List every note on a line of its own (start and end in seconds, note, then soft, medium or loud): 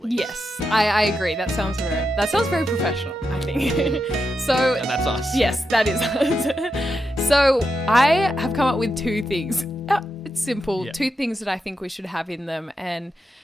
0.18 0.58 B4 medium
0.59 1.29 E2 medium
0.59 0.81 E3 medium
0.59 0.81 B3 medium
0.59 0.82 D#4 medium
0.59 0.82 G#4 medium
0.59 1.06 D#5 medium
1.04 1.15 E3 medium
1.04 1.15 B3 medium
1.04 1.15 D#4 medium
1.04 1.15 G#4 medium
1.04 1.46 E5 medium
1.46 2.17 B1 medium
1.46 1.69 E3 medium
1.46 1.69 B3 medium
1.46 1.69 D#4 medium
1.46 1.69 G#4 medium
1.46 1.76 D#5 medium
1.78 2.21 E5 medium
1.90 2.02 E3 medium
1.90 2.03 B3 medium
1.90 2.03 D#4 medium
1.90 2.03 G#4 medium
2.22 2.32 D#5 medium
2.33 3.04 F#2 medium
2.33 2.56 C#3 medium
2.33 2.57 E3 medium
2.33 2.57 A#3 medium
2.33 2.57 C#4 medium
2.33 2.36 C5 medium
2.37 2.57 F#4 medium
2.37 2.63 C#5 medium
2.67 3.69 A#4 medium
2.79 2.90 C#3 medium
2.79 2.90 E3 medium
2.79 2.90 A#3 medium
2.79 2.90 C#4 medium
2.79 2.91 F#4 medium
3.22 3.92 C#2 medium
3.22 3.44 C#3 medium
3.22 3.44 E3 medium
3.22 3.44 A#3 medium
3.22 3.45 C#4 medium
3.22 3.45 F#4 medium
3.66 3.77 C#3 medium
3.66 3.78 E3 medium
3.66 3.78 A#3 medium
3.66 3.78 C#4 medium
3.66 3.78 F#4 medium
3.66 4.13 A#4 medium
4.09 4.80 B1 medium
4.09 4.31 B2 medium
4.09 4.31 F#3 medium
4.09 4.32 B3 medium
4.09 4.32 D#4 medium
4.09 4.32 F#4 medium
4.14 4.57 D#5 medium
4.54 4.65 B2 medium
4.54 4.65 F#3 medium
4.54 4.65 B3 medium
4.54 4.66 D#4 medium
4.54 4.66 F#4 medium
4.54 4.83 E5 medium
4.83 5.38 F#5 medium
4.97 5.34 C#2 medium
4.97 5.19 B2 medium
4.97 5.19 F#3 medium
4.97 5.19 B3 medium
4.97 5.19 D#4 medium
4.97 5.20 F#4 medium
5.40 5.78 D#2 medium
5.40 5.53 B2 medium
5.40 5.53 F#3 medium
5.40 5.53 B3 medium
5.40 5.53 D#4 medium
5.40 5.53 F#4 medium
5.70 5.85 D#5 medium
5.85 6.55 E2 medium
5.85 6.07 E3 medium
5.85 6.07 G#3 medium
5.85 6.07 B3 medium
5.85 6.07 E4 medium
5.85 6.07 G#4 medium
5.85 7.13 E5 loud
6.30 6.41 E3 medium
6.30 6.41 G#3 medium
6.30 6.41 B3 medium
6.30 6.41 E4 medium
6.30 6.41 G#4 medium
6.73 7.43 B1 medium
6.73 6.94 E3 medium
6.73 6.95 G#3 medium
6.73 6.95 B3 medium
6.73 6.95 E4 medium
6.73 6.95 G#4 medium
7.17 7.28 E3 medium
7.17 7.28 G#3 medium
7.17 7.28 B3 medium
7.17 7.28 E4 medium
7.17 7.29 G#4 medium
7.59 11.08 E2 medium
7.59 11.08 E3 medium
7.59 11.08 G#3 medium
7.59 11.08 B3 medium
7.59 11.08 E5 medium
7.64 11.08 E4 medium
7.64 11.08 G#4 medium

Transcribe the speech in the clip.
least. Yes, I, I agree. That sounds very that sounds very professional. I think. so And that's us. yes, that is us. so I have come up with two things. Uh, It's simple. Yeah. Two things that I think we should have in them, and